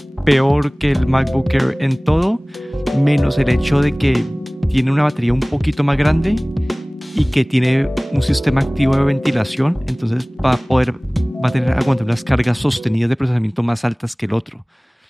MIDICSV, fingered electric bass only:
0, 0, Header, 1, 2, 480
1, 0, Start_track
1, 0, Tempo, 638298
1, 714, Time_signature, 4, 2, 24, 8
1, 9738, End_track
2, 0, Start_track
2, 0, Title_t, "Fingered electric bass"
2, 0, Program_c, 0, 33
2, 132, Note_on_c, 0, 30, 102
2, 221, Note_off_c, 0, 30, 0
2, 612, Note_on_c, 0, 30, 78
2, 701, Note_off_c, 0, 30, 0
2, 716, Note_on_c, 0, 28, 106
2, 1042, Note_off_c, 0, 28, 0
2, 1562, Note_on_c, 0, 30, 83
2, 1655, Note_off_c, 0, 30, 0
2, 2053, Note_on_c, 0, 30, 87
2, 2141, Note_off_c, 0, 30, 0
2, 2533, Note_on_c, 0, 30, 81
2, 2621, Note_off_c, 0, 30, 0
2, 2637, Note_on_c, 0, 28, 102
2, 2962, Note_off_c, 0, 28, 0
2, 3481, Note_on_c, 0, 31, 89
2, 3574, Note_off_c, 0, 31, 0
2, 3973, Note_on_c, 0, 31, 90
2, 4061, Note_off_c, 0, 31, 0
2, 4452, Note_on_c, 0, 30, 95
2, 4541, Note_off_c, 0, 30, 0
2, 4554, Note_on_c, 0, 28, 101
2, 4881, Note_off_c, 0, 28, 0
2, 5399, Note_on_c, 0, 31, 89
2, 5493, Note_off_c, 0, 31, 0
2, 5891, Note_on_c, 0, 31, 88
2, 5980, Note_off_c, 0, 31, 0
2, 6373, Note_on_c, 0, 30, 83
2, 6461, Note_off_c, 0, 30, 0
2, 6474, Note_on_c, 0, 28, 102
2, 6800, Note_off_c, 0, 28, 0
2, 7331, Note_on_c, 0, 30, 91
2, 7420, Note_off_c, 0, 30, 0
2, 7812, Note_on_c, 0, 30, 101
2, 7901, Note_off_c, 0, 30, 0
2, 8292, Note_on_c, 0, 30, 79
2, 8381, Note_off_c, 0, 30, 0
2, 9738, End_track
0, 0, End_of_file